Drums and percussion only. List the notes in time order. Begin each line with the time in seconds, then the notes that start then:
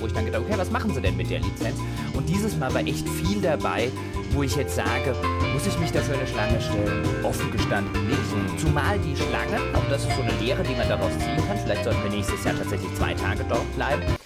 0.15 closed hi-hat, low agogo, shekere
0.33 closed hi-hat
0.43 shekere
0.51 snare, closed hi-hat, low agogo, shekere
0.62 shekere
0.70 closed hi-hat
0.79 shekere
0.89 closed hi-hat, low agogo
1.05 kick, closed hi-hat, low agogo, shekere
1.25 closed hi-hat
1.42 kick, closed hi-hat, low agogo, shekere
1.52 shekere
1.61 snare, closed hi-hat
1.69 shekere
1.79 closed hi-hat, low agogo
1.96 closed hi-hat, low agogo, shekere
2.07 shekere
2.14 kick, closed hi-hat
2.33 closed hi-hat, low agogo, shekere
2.51 closed hi-hat
2.61 shekere
2.69 snare, closed hi-hat, low agogo, shekere
2.79 shekere
2.88 snare, closed hi-hat
2.97 shekere
3.06 closed hi-hat, low agogo
3.24 kick, closed hi-hat, low agogo, shekere
3.35 shekere
3.43 closed hi-hat, shekere
3.60 closed hi-hat, low agogo, shekere
3.69 shekere
3.78 snare, closed hi-hat
3.86 shekere
3.96 closed hi-hat, low agogo, shekere
4.05 shekere
4.13 kick, closed hi-hat, low agogo
4.23 shekere
4.31 kick, closed hi-hat
4.42 shekere
4.50 closed hi-hat, low agogo, shekere
4.59 shekere
4.68 closed hi-hat
4.85 snare, closed hi-hat, low agogo, shekere
5.04 closed hi-hat
5.14 shekere
5.23 closed hi-hat, low agogo
5.40 kick, crash, high conga, low conga, low agogo, shekere
5.59 closed hi-hat
5.67 low conga
5.77 kick, closed hi-hat, low agogo, shekere
5.95 snare, closed hi-hat, high conga, low conga, shekere
6.04 shekere
6.14 closed hi-hat, low agogo
6.23 low conga
6.32 snare, closed hi-hat, low agogo, shekere
6.42 low conga, shekere
6.50 kick, closed hi-hat, high conga, low conga
6.68 closed hi-hat, low agogo, shekere
6.78 low conga
6.86 kick, closed hi-hat, low conga
7.04 snare, closed hi-hat, high conga, low conga, low agogo, shekere
7.22 closed hi-hat
7.32 low conga, shekere
7.40 closed hi-hat, low agogo
7.58 kick, closed hi-hat, high conga, low conga, low agogo, shekere
7.76 closed hi-hat
7.87 low conga
7.94 kick, closed hi-hat, low agogo, shekere
8.12 snare, closed hi-hat, high conga, low conga, shekere
8.22 shekere
8.29 closed hi-hat, low agogo
8.40 low conga
8.48 closed hi-hat, low agogo, shekere
8.58 low conga, shekere
8.66 kick, closed hi-hat, high conga, low conga
8.84 closed hi-hat, low agogo, shekere
8.94 low conga
9.02 kick, closed hi-hat
9.20 snare, closed hi-hat, high conga, low conga, low agogo, shekere
9.39 closed hi-hat
9.48 low conga, shekere
9.57 closed hi-hat, low agogo
9.75 kick, closed hi-hat, high conga, low conga, low agogo, shekere
9.94 closed hi-hat
10.04 low conga
10.11 kick, closed hi-hat, low agogo, shekere
10.28 snare, closed hi-hat, high conga, low conga
10.39 shekere
10.46 closed hi-hat, low agogo, shekere
10.58 low conga
10.65 snare, closed hi-hat, low agogo, shekere
10.76 low conga, shekere
10.83 kick, closed hi-hat, high conga, low conga
11.02 closed hi-hat, low agogo, shekere
11.12 low conga
11.20 kick, closed hi-hat
11.38 snare, closed hi-hat, high conga, low conga, low agogo, shekere
11.56 closed hi-hat
11.65 low conga, shekere
11.75 closed hi-hat, low agogo
11.91 kick, closed hi-hat, high conga, low conga, low agogo, shekere
12.01 shekere
12.10 closed hi-hat, low conga
12.19 low conga, shekere
12.28 kick, closed hi-hat, low agogo, shekere
12.38 shekere
12.45 snare, closed hi-hat, high conga, low conga
12.56 shekere
12.63 closed hi-hat, low agogo
12.73 low conga, shekere
12.82 snare, closed hi-hat, low agogo
12.91 shekere
12.99 kick, closed hi-hat, high conga, low conga
13.09 low conga, shekere
13.18 closed hi-hat, low conga, low agogo, shekere
13.26 low conga, shekere
13.36 kick, closed hi-hat, low conga
13.45 low conga
13.54 snare, closed hi-hat, high conga, low conga, low agogo, shekere
13.63 shekere
13.72 closed hi-hat
13.82 shekere
13.90 closed hi-hat, low agogo, shekere
14.07 kick, closed hi-hat, high conga, low conga, low agogo, shekere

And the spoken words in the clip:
wo ich dann gedacht, okay, was machen sie denn mit der Lizenz? Und dieses Mal war echt viel dabei, wo ich jetzt sage, muss ich mich dafür eine Schlange stellen? Offen gestanden nicht. Mhm. Zumal die Schlangen, auch das ist so eine Lehre, die man daraus ziehen kann, vielleicht sollten wir nächstes Jahr tatsächlich zwei Tage dort bleiben,